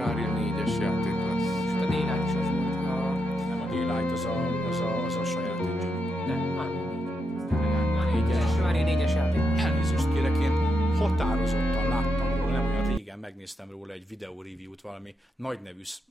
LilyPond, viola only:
\new Staff \with { instrumentName = "Viola" } { \time 3/4 \key ees \dorian \tempo 4 = 98 ees16 ges16 bes16 des'16 bes16 ges16 ees16 ges16 bes16 des'16 bes16 ges16 | ees16 ges16 bes16 des'16 bes16 ges16 ees16 ges16 bes16 des'16 bes16 ges16 | f16 aes16 c'16 des'16 c'16 aes16 f16 aes16 c'16 des'16 c'16 aes16 | f16 ges16 bes16 des'16 bes16 ges16 f16 ges16 bes16 des'16 bes16 ges16 |
ees'4 des'4 c'4 | bes8 des'8 ees'2 | des'8 c'8 des'2 | }